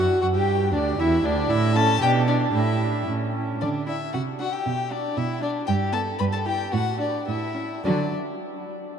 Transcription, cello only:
0, 0, Header, 1, 2, 480
1, 0, Start_track
1, 0, Key_signature, 2, "major"
1, 0, Tempo, 519931
1, 433, Time_signature, 2, 2, 24, 8
1, 5716, Tempo, 548948
1, 8155, End_track
2, 0, Start_track
2, 0, Title_t, "Cello"
2, 0, Program_c, 0, 42
2, 200, Note_on_c, 0, 42, 60
2, 317, Note_on_c, 0, 43, 62
2, 331, Note_off_c, 0, 42, 0
2, 677, Note_on_c, 0, 38, 61
2, 691, Note_off_c, 0, 43, 0
2, 908, Note_off_c, 0, 38, 0
2, 913, Note_on_c, 0, 40, 74
2, 1143, Note_off_c, 0, 40, 0
2, 1151, Note_on_c, 0, 38, 71
2, 1379, Note_off_c, 0, 38, 0
2, 1386, Note_on_c, 0, 45, 80
2, 1803, Note_off_c, 0, 45, 0
2, 1860, Note_on_c, 0, 47, 74
2, 2288, Note_off_c, 0, 47, 0
2, 2344, Note_on_c, 0, 45, 62
2, 2778, Note_off_c, 0, 45, 0
2, 2839, Note_on_c, 0, 45, 50
2, 3274, Note_off_c, 0, 45, 0
2, 3340, Note_on_c, 0, 50, 60
2, 3719, Note_off_c, 0, 50, 0
2, 3823, Note_on_c, 0, 48, 60
2, 4199, Note_off_c, 0, 48, 0
2, 4303, Note_on_c, 0, 47, 65
2, 4674, Note_off_c, 0, 47, 0
2, 4775, Note_on_c, 0, 47, 65
2, 5146, Note_off_c, 0, 47, 0
2, 5247, Note_on_c, 0, 43, 78
2, 5621, Note_off_c, 0, 43, 0
2, 5723, Note_on_c, 0, 43, 67
2, 6086, Note_off_c, 0, 43, 0
2, 6188, Note_on_c, 0, 45, 69
2, 6562, Note_off_c, 0, 45, 0
2, 6665, Note_on_c, 0, 45, 57
2, 7056, Note_off_c, 0, 45, 0
2, 7163, Note_on_c, 0, 50, 59
2, 7428, Note_off_c, 0, 50, 0
2, 8155, End_track
0, 0, End_of_file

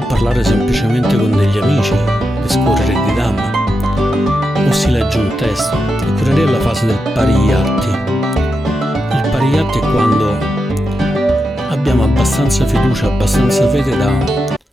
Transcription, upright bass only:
0, 0, Header, 1, 2, 480
1, 0, Start_track
1, 0, Key_signature, 1, "major"
1, 0, Tempo, 292826
1, 257, Time_signature, 4, 2, 24, 8
1, 23878, End_track
2, 0, Start_track
2, 0, Title_t, "Upright bass"
2, 0, Program_c, 0, 32
2, 249, Note_on_c, 0, 31, 96
2, 851, Note_off_c, 0, 31, 0
2, 1214, Note_on_c, 0, 38, 82
2, 1815, Note_off_c, 0, 38, 0
2, 2179, Note_on_c, 0, 31, 93
2, 2479, Note_off_c, 0, 31, 0
2, 2660, Note_on_c, 0, 31, 83
2, 3069, Note_off_c, 0, 31, 0
2, 3136, Note_on_c, 0, 33, 80
2, 3548, Note_off_c, 0, 33, 0
2, 3609, Note_on_c, 0, 35, 80
2, 4024, Note_off_c, 0, 35, 0
2, 4093, Note_on_c, 0, 36, 95
2, 4696, Note_off_c, 0, 36, 0
2, 5055, Note_on_c, 0, 35, 88
2, 5469, Note_off_c, 0, 35, 0
2, 5535, Note_on_c, 0, 33, 82
2, 5949, Note_off_c, 0, 33, 0
2, 6022, Note_on_c, 0, 31, 104
2, 6623, Note_off_c, 0, 31, 0
2, 6982, Note_on_c, 0, 38, 86
2, 7583, Note_off_c, 0, 38, 0
2, 7941, Note_on_c, 0, 38, 98
2, 8542, Note_off_c, 0, 38, 0
2, 8898, Note_on_c, 0, 35, 83
2, 9312, Note_off_c, 0, 35, 0
2, 9374, Note_on_c, 0, 33, 81
2, 9789, Note_off_c, 0, 33, 0
2, 9863, Note_on_c, 0, 31, 94
2, 10464, Note_off_c, 0, 31, 0
2, 10819, Note_on_c, 0, 38, 85
2, 11420, Note_off_c, 0, 38, 0
2, 11784, Note_on_c, 0, 36, 103
2, 12384, Note_off_c, 0, 36, 0
2, 12747, Note_on_c, 0, 43, 86
2, 13346, Note_off_c, 0, 43, 0
2, 13702, Note_on_c, 0, 38, 100
2, 14302, Note_off_c, 0, 38, 0
2, 14662, Note_on_c, 0, 33, 93
2, 15261, Note_off_c, 0, 33, 0
2, 15610, Note_on_c, 0, 31, 101
2, 16212, Note_off_c, 0, 31, 0
2, 16580, Note_on_c, 0, 38, 86
2, 17179, Note_off_c, 0, 38, 0
2, 17528, Note_on_c, 0, 31, 93
2, 18131, Note_off_c, 0, 31, 0
2, 18485, Note_on_c, 0, 38, 78
2, 19088, Note_off_c, 0, 38, 0
2, 19454, Note_on_c, 0, 36, 89
2, 20054, Note_off_c, 0, 36, 0
2, 20413, Note_on_c, 0, 31, 83
2, 21013, Note_off_c, 0, 31, 0
2, 21369, Note_on_c, 0, 31, 99
2, 21970, Note_off_c, 0, 31, 0
2, 22333, Note_on_c, 0, 35, 81
2, 22744, Note_off_c, 0, 35, 0
2, 22810, Note_on_c, 0, 36, 85
2, 23222, Note_off_c, 0, 36, 0
2, 23297, Note_on_c, 0, 38, 90
2, 23878, Note_off_c, 0, 38, 0
2, 23878, End_track
0, 0, End_of_file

